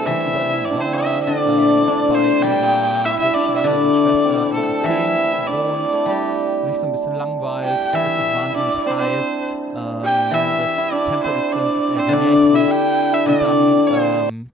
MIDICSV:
0, 0, Header, 1, 4, 480
1, 0, Start_track
1, 0, Tempo, 598802
1, 69, Time_signature, 4, 2, 24, 8
1, 4389, Tempo, 617284
1, 6789, Tempo, 591133
1, 11444, End_track
2, 0, Start_track
2, 0, Title_t, "Erhu"
2, 0, Program_c, 0, 110
2, 48, Note_on_c, 0, 76, 86
2, 518, Note_on_c, 0, 74, 79
2, 530, Note_off_c, 0, 76, 0
2, 642, Note_on_c, 0, 72, 72
2, 654, Note_off_c, 0, 74, 0
2, 746, Note_on_c, 0, 76, 76
2, 758, Note_off_c, 0, 72, 0
2, 983, Note_off_c, 0, 76, 0
2, 988, Note_on_c, 0, 74, 85
2, 1720, Note_on_c, 0, 72, 78
2, 1732, Note_off_c, 0, 74, 0
2, 1938, Note_on_c, 0, 79, 98
2, 1950, Note_off_c, 0, 72, 0
2, 2445, Note_on_c, 0, 76, 86
2, 2457, Note_off_c, 0, 79, 0
2, 2554, Note_off_c, 0, 76, 0
2, 2558, Note_on_c, 0, 76, 80
2, 2675, Note_on_c, 0, 74, 82
2, 2687, Note_off_c, 0, 76, 0
2, 2863, Note_off_c, 0, 74, 0
2, 2867, Note_on_c, 0, 76, 59
2, 2940, Note_on_c, 0, 74, 89
2, 2952, Note_off_c, 0, 76, 0
2, 3627, Note_off_c, 0, 74, 0
2, 3632, Note_on_c, 0, 69, 72
2, 3892, Note_on_c, 0, 76, 90
2, 3904, Note_off_c, 0, 69, 0
2, 4382, Note_on_c, 0, 74, 78
2, 4394, Note_off_c, 0, 76, 0
2, 4872, Note_on_c, 0, 67, 68
2, 4884, Note_off_c, 0, 74, 0
2, 5359, Note_off_c, 0, 67, 0
2, 6068, Note_on_c, 0, 79, 80
2, 6310, Note_on_c, 0, 76, 89
2, 6321, Note_off_c, 0, 79, 0
2, 6785, Note_off_c, 0, 76, 0
2, 6789, Note_on_c, 0, 74, 83
2, 7038, Note_on_c, 0, 72, 63
2, 7050, Note_off_c, 0, 74, 0
2, 7065, Note_on_c, 0, 74, 55
2, 7077, Note_off_c, 0, 72, 0
2, 7137, Note_on_c, 0, 72, 71
2, 7149, Note_off_c, 0, 74, 0
2, 7508, Note_off_c, 0, 72, 0
2, 7996, Note_on_c, 0, 79, 89
2, 8226, Note_on_c, 0, 76, 87
2, 8238, Note_off_c, 0, 79, 0
2, 8705, Note_on_c, 0, 74, 89
2, 8718, Note_off_c, 0, 76, 0
2, 8949, Note_off_c, 0, 74, 0
2, 8959, Note_on_c, 0, 72, 72
2, 9192, Note_on_c, 0, 74, 77
2, 9204, Note_off_c, 0, 72, 0
2, 9570, Note_on_c, 0, 72, 77
2, 9583, Note_off_c, 0, 74, 0
2, 9686, Note_on_c, 0, 74, 88
2, 9699, Note_off_c, 0, 72, 0
2, 10031, Note_on_c, 0, 76, 74
2, 10043, Note_off_c, 0, 74, 0
2, 10159, Note_on_c, 0, 79, 92
2, 10171, Note_off_c, 0, 76, 0
2, 10505, Note_on_c, 0, 76, 76
2, 10517, Note_off_c, 0, 79, 0
2, 10614, Note_off_c, 0, 76, 0
2, 10618, Note_on_c, 0, 74, 83
2, 11096, Note_on_c, 0, 72, 67
2, 11109, Note_off_c, 0, 74, 0
2, 11444, Note_off_c, 0, 72, 0
2, 11444, End_track
3, 0, Start_track
3, 0, Title_t, "Hammered dulcimer"
3, 0, Program_c, 1, 15
3, 0, Note_on_c, 1, 57, 60
3, 0, Note_on_c, 1, 60, 45
3, 0, Note_on_c, 1, 62, 43
3, 12, Note_on_c, 1, 67, 50
3, 82, Note_on_c, 1, 64, 62
3, 424, Note_off_c, 1, 64, 0
3, 427, Note_on_c, 1, 64, 58
3, 556, Note_off_c, 1, 62, 0
3, 559, Note_on_c, 1, 62, 66
3, 676, Note_off_c, 1, 60, 0
3, 679, Note_on_c, 1, 60, 59
3, 1024, Note_off_c, 1, 62, 0
3, 1027, Note_on_c, 1, 62, 68
3, 1448, Note_off_c, 1, 64, 0
3, 1451, Note_on_c, 1, 64, 50
3, 1511, Note_off_c, 1, 62, 0
3, 1515, Note_on_c, 1, 62, 72
3, 1981, Note_off_c, 1, 67, 0
3, 1984, Note_on_c, 1, 67, 71
3, 2443, Note_off_c, 1, 64, 0
3, 2446, Note_on_c, 1, 64, 68
3, 2562, Note_off_c, 1, 64, 0
3, 2565, Note_on_c, 1, 64, 60
3, 2687, Note_off_c, 1, 62, 0
3, 2690, Note_on_c, 1, 62, 65
3, 2924, Note_off_c, 1, 62, 0
3, 2927, Note_on_c, 1, 62, 68
3, 3391, Note_off_c, 1, 57, 0
3, 3403, Note_off_c, 1, 60, 0
3, 3406, Note_on_c, 1, 60, 61
3, 3665, Note_on_c, 1, 57, 56
3, 3850, Note_off_c, 1, 67, 0
3, 3853, Note_on_c, 1, 67, 51
3, 3909, Note_off_c, 1, 64, 0
3, 3913, Note_on_c, 1, 64, 66
3, 4265, Note_off_c, 1, 64, 0
3, 4268, Note_on_c, 1, 64, 58
3, 4396, Note_off_c, 1, 62, 0
3, 4399, Note_on_c, 1, 62, 57
3, 4736, Note_off_c, 1, 57, 0
3, 4739, Note_on_c, 1, 57, 51
3, 4863, Note_on_c, 1, 55, 54
3, 6069, Note_off_c, 1, 67, 0
3, 6072, Note_on_c, 1, 67, 71
3, 6317, Note_off_c, 1, 64, 0
3, 6320, Note_on_c, 1, 64, 64
3, 6548, Note_off_c, 1, 60, 0
3, 6735, Note_off_c, 1, 64, 0
3, 6738, Note_on_c, 1, 64, 49
3, 6781, Note_off_c, 1, 62, 0
3, 6784, Note_on_c, 1, 62, 65
3, 7031, Note_on_c, 1, 60, 62
3, 7156, Note_off_c, 1, 60, 0
3, 7160, Note_on_c, 1, 60, 57
3, 7976, Note_off_c, 1, 67, 0
3, 7979, Note_on_c, 1, 67, 74
3, 8226, Note_off_c, 1, 64, 0
3, 8229, Note_on_c, 1, 64, 77
3, 8247, Note_off_c, 1, 57, 0
3, 8582, Note_off_c, 1, 64, 0
3, 8585, Note_on_c, 1, 64, 67
3, 8640, Note_off_c, 1, 55, 0
3, 8702, Note_off_c, 1, 62, 0
3, 8706, Note_on_c, 1, 62, 72
3, 8957, Note_off_c, 1, 60, 0
3, 8960, Note_on_c, 1, 60, 64
3, 9196, Note_off_c, 1, 62, 0
3, 9199, Note_on_c, 1, 62, 72
3, 9552, Note_off_c, 1, 60, 0
3, 9556, Note_on_c, 1, 60, 66
3, 9675, Note_off_c, 1, 62, 0
3, 9678, Note_on_c, 1, 62, 69
3, 10013, Note_off_c, 1, 64, 0
3, 10017, Note_on_c, 1, 64, 58
3, 10125, Note_off_c, 1, 67, 0
3, 10129, Note_on_c, 1, 67, 69
3, 10487, Note_off_c, 1, 64, 0
3, 10490, Note_on_c, 1, 64, 60
3, 10621, Note_off_c, 1, 62, 0
3, 10624, Note_on_c, 1, 62, 71
3, 10976, Note_off_c, 1, 62, 0
3, 10980, Note_on_c, 1, 62, 58
3, 11095, Note_off_c, 1, 60, 0
3, 11098, Note_on_c, 1, 60, 50
3, 11444, Note_off_c, 1, 60, 0
3, 11444, Note_off_c, 1, 62, 0
3, 11444, Note_off_c, 1, 64, 0
3, 11444, Note_off_c, 1, 67, 0
3, 11444, End_track
4, 0, Start_track
4, 0, Title_t, "Guzheng"
4, 0, Program_c, 2, 107
4, 0, Note_on_c, 2, 55, 39
4, 0, Note_on_c, 2, 60, 37
4, 53, Note_on_c, 2, 52, 52
4, 310, Note_off_c, 2, 55, 0
4, 547, Note_off_c, 2, 60, 0
4, 1019, Note_on_c, 2, 50, 46
4, 1267, Note_on_c, 2, 57, 41
4, 1491, Note_off_c, 2, 52, 0
4, 1503, Note_on_c, 2, 62, 41
4, 1953, Note_on_c, 2, 55, 53
4, 2213, Note_off_c, 2, 57, 0
4, 2451, Note_off_c, 2, 50, 0
4, 2454, Note_off_c, 2, 62, 0
4, 2917, Note_on_c, 2, 50, 51
4, 3411, Note_off_c, 2, 55, 0
4, 3877, Note_on_c, 2, 52, 54
4, 4379, Note_off_c, 2, 50, 0
4, 4843, Note_on_c, 2, 55, 44
4, 5340, Note_off_c, 2, 52, 0
4, 6297, Note_on_c, 2, 52, 50
4, 6310, Note_off_c, 2, 55, 0
4, 7738, Note_off_c, 2, 52, 0
4, 8208, Note_on_c, 2, 52, 52
4, 9650, Note_on_c, 2, 50, 58
4, 9662, Note_off_c, 2, 52, 0
4, 10594, Note_off_c, 2, 50, 0
4, 10604, Note_on_c, 2, 50, 50
4, 11444, Note_off_c, 2, 50, 0
4, 11444, End_track
0, 0, End_of_file